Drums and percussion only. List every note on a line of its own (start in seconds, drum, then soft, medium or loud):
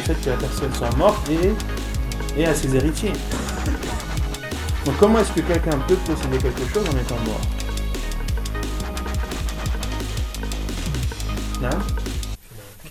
0.06 kick loud
0.06 closed hi-hat medium
0.06 crash medium
0.06 ride medium
0.14 cross-stick medium
0.23 closed hi-hat loud
0.23 ride medium
0.40 snare loud
0.40 closed hi-hat medium
0.40 ride medium
0.49 snare medium
0.57 closed hi-hat loud
0.57 ride medium
0.74 closed hi-hat medium
0.74 ride medium
0.83 cross-stick soft
0.83 snare soft
0.91 kick loud
0.91 closed hi-hat loud
0.91 ride medium
1.00 cross-stick medium
1.00 snare soft
1.09 snare loud
1.09 closed hi-hat medium
1.09 ride medium
1.17 kick medium
1.26 closed hi-hat loud
1.26 open hi-hat medium
1.43 kick loud
1.43 closed hi-hat medium
1.43 ride medium
1.60 closed hi-hat medium
1.60 ride medium
1.77 snare loud
1.77 closed hi-hat medium
1.77 ride medium
1.94 kick loud
1.94 closed hi-hat medium
1.94 ride medium
2.03 ride soft
2.12 closed hi-hat medium
2.12 ride medium
2.20 cross-stick soft
2.20 snare soft
2.29 closed hi-hat medium
2.29 ride medium
2.46 snare loud
2.46 closed hi-hat medium
2.46 ride medium
2.63 closed hi-hat loud
2.63 ride medium
2.72 cross-stick soft
2.80 kick loud
2.80 closed hi-hat medium
2.80 ride medium
2.89 cross-stick medium
2.97 closed hi-hat loud
2.97 ride medium
3.14 snare loud
3.14 closed hi-hat medium
3.14 ride loud
3.23 snare medium
3.31 closed hi-hat medium
3.31 ride medium
3.49 closed hi-hat medium
3.49 ride medium
3.57 cross-stick soft
3.57 snare soft
3.66 kick loud
3.66 closed hi-hat medium
3.66 ride medium
3.75 cross-stick medium
3.75 snare soft
3.83 snare loud
3.83 closed hi-hat medium
3.83 ride loud
3.92 kick medium
4.00 closed hi-hat medium
4.00 open hi-hat medium
4.17 kick loud
4.17 closed hi-hat medium
4.17 ride medium
4.34 closed hi-hat medium
4.34 ride medium
4.51 snare loud
4.51 closed hi-hat medium
4.51 ride medium
4.69 kick loud
4.69 closed hi-hat medium
4.69 ride medium
4.78 ride soft
4.86 closed hi-hat medium
4.86 ride loud
4.95 cross-stick soft
4.95 snare soft
5.03 closed hi-hat medium
5.03 ride medium
5.20 snare loud
5.20 closed hi-hat medium
5.20 ride medium
5.37 closed hi-hat medium
5.37 ride medium
5.46 cross-stick soft
5.54 kick loud
5.54 closed hi-hat medium
5.54 ride medium
5.63 cross-stick medium
5.72 closed hi-hat medium
5.72 ride medium
5.88 snare loud
5.88 closed hi-hat medium
5.88 ride medium
5.98 snare medium
6.06 closed hi-hat medium
6.06 ride medium
6.23 closed hi-hat medium
6.23 ride medium
6.31 cross-stick soft
6.31 snare soft
6.40 kick loud
6.40 closed hi-hat medium
6.40 ride medium
6.49 cross-stick medium
6.49 snare soft
6.57 snare loud
6.57 closed hi-hat medium
6.57 ride medium
6.66 kick medium
6.74 closed hi-hat medium
6.74 open hi-hat medium
6.92 kick loud
6.92 closed hi-hat medium
6.92 ride medium
7.09 closed hi-hat medium
7.09 ride medium
7.26 snare loud
7.26 closed hi-hat medium
7.26 ride medium
7.43 kick loud
7.43 closed hi-hat medium
7.43 ride medium
7.52 ride soft
7.60 closed hi-hat medium
7.60 ride medium
7.69 cross-stick soft
7.69 snare soft
7.77 closed hi-hat medium
7.77 ride medium
7.94 snare loud
7.94 closed hi-hat medium
7.94 ride medium
8.11 closed hi-hat loud
8.11 ride medium
8.20 cross-stick soft
8.28 kick loud
8.28 closed hi-hat medium
8.28 ride medium
8.37 cross-stick medium
8.45 closed hi-hat medium
8.45 ride medium
8.63 snare loud
8.63 closed hi-hat medium
8.63 ride medium
8.72 snare medium
8.80 closed hi-hat medium
8.80 ride medium
8.97 closed hi-hat medium
8.97 ride medium
9.06 cross-stick soft
9.06 snare soft
9.14 kick loud
9.14 closed hi-hat medium
9.14 ride medium
9.23 cross-stick medium
9.23 snare soft
9.31 snare loud
9.31 closed hi-hat medium
9.31 ride medium
9.40 kick medium
9.49 snare loud
9.49 closed hi-hat loud
9.49 ride medium
9.57 snare medium
9.66 kick loud
9.66 snare loud
9.66 closed hi-hat medium
9.66 ride medium
9.74 cross-stick medium
9.83 snare loud
9.83 closed hi-hat loud
9.83 ride medium
9.92 snare loud
9.92 ride medium
9.99 snare loud
9.99 closed hi-hat medium
9.99 ride medium
10.09 snare loud
10.09 ride medium
10.17 kick loud
10.17 snare loud
10.17 snare soft
10.17 closed hi-hat loud
10.17 ride medium
10.27 snare medium
10.34 closed hi-hat medium
10.34 ride medium
10.43 cross-stick soft
10.43 snare soft
10.52 snare loud
10.52 closed hi-hat loud
10.52 ride medium
10.60 snare soft
10.69 snare loud
10.69 closed hi-hat medium
10.69 high tom medium
10.69 ride medium
10.72 snare loud
10.72 ride medium
10.77 snare medium
10.77 ride medium
10.81 snare medium
10.81 ride medium
10.86 snare loud
10.86 closed hi-hat loud
10.86 mid tom medium
10.86 ride medium
10.94 cross-stick soft
10.94 snare medium
10.94 snare loud
10.94 ride medium
11.03 kick loud
11.03 closed hi-hat medium
11.03 crash loud
11.03 ride medium
11.12 cross-stick medium
11.20 closed hi-hat loud
11.20 ride medium
11.37 snare loud
11.37 closed hi-hat medium
11.37 ride medium
11.47 snare medium
11.55 closed hi-hat loud
11.55 ride medium
11.71 closed hi-hat medium
11.71 ride medium
11.80 cross-stick soft
11.80 snare soft
11.88 kick loud
11.88 closed hi-hat medium
11.88 ride medium
11.97 cross-stick medium
11.97 snare soft
12.06 snare loud
12.06 closed hi-hat medium
12.06 ride medium
12.14 kick medium
12.23 closed hi-hat loud
12.23 open hi-hat medium